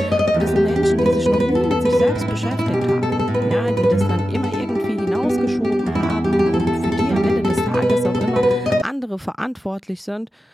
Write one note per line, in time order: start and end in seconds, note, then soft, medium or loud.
0.00 0.31 F#2 medium
0.00 0.34 A3 soft
0.12 0.18 D#5 medium
0.19 0.26 D#5 medium
0.28 0.35 D#5 medium
0.34 2.02 E2 soft
0.40 0.46 G4 medium
0.47 0.55 G4 medium
0.56 0.63 G4 medium
0.68 0.75 G4 medium
0.76 0.82 G4 medium
0.83 0.91 G4 medium
0.90 1.76 E4 soft
0.99 1.04 B4 medium
1.06 1.11 B4 medium
1.13 1.20 B4 medium
1.26 1.32 B4 medium
1.33 1.39 B4 medium
1.40 1.48 B4 medium
1.49 2.06 B3 soft
1.55 1.63 A4 medium
1.64 1.70 A4 medium
1.71 1.78 A4 medium
1.85 1.91 B4 medium
1.93 1.98 B4 medium
2.00 2.07 B4 medium
2.07 2.64 A2 soft
2.16 2.20 E4 medium
2.21 2.27 E4 soft
2.28 2.36 E4 medium
2.43 2.50 E4 medium
2.51 2.58 E4 medium
2.59 2.66 E4 medium
2.66 3.24 B2 soft
2.74 2.80 G4 soft
2.81 2.87 G4 medium
2.89 2.96 G4 medium
3.03 3.11 A4 medium
3.12 3.18 A4 medium
3.19 3.26 A4 medium
3.28 3.88 A2 soft
3.34 3.41 B4 medium
3.42 3.49 B4 soft
3.51 3.58 B4 medium
3.68 3.74 B4 medium
3.77 3.82 B4 medium
3.83 3.90 B4 medium
3.91 5.84 G2 soft
4.01 4.08 A4 soft
4.09 4.16 A4 soft
4.19 4.25 A4 medium
4.35 4.42 A4 medium
4.44 4.50 A4 medium
4.53 4.59 A4 medium
4.61 5.57 E4 soft
4.69 4.74 G4 soft
4.75 4.83 G4 soft
4.84 4.91 G4 soft
4.98 5.06 G4 soft
5.07 5.14 G4 soft
5.15 5.23 G4 medium
5.23 5.87 B3 soft
5.29 5.37 G4 soft
5.38 5.46 G4 soft
5.47 5.55 G4 soft
5.65 5.71 G4 soft
5.72 5.78 G4 soft
5.79 5.87 G4 soft
5.86 7.62 E2 medium
5.95 6.02 E4 medium
6.03 6.08 E4 medium
6.10 6.17 E4 medium
6.24 6.31 G4 medium
6.33 6.38 G4 medium
6.39 6.47 G4 medium
6.46 7.36 E4 soft
6.54 6.58 A4 medium
6.60 6.66 A4 medium
6.67 6.76 A4 medium
6.84 6.91 A4 medium
6.92 6.98 A4 medium
6.99 7.07 A4 medium
7.09 7.68 G3 soft
7.16 7.22 G4 medium
7.24 7.28 G4 medium
7.29 7.37 G4 medium
7.45 7.49 A4 medium
7.50 7.56 A4 medium
7.58 7.66 A4 medium
7.66 8.82 B2 soft
7.74 7.81 B4 medium
7.82 7.88 B4 medium
7.89 7.97 B4 medium
8.05 8.12 A4 medium
8.15 8.20 A4 medium
8.21 8.28 A4 medium
8.28 8.82 F#4 soft
8.36 8.42 B4 medium
8.43 8.49 B4 medium
8.51 8.58 B4 medium
8.66 8.71 D#5 medium
8.72 8.79 D#5 medium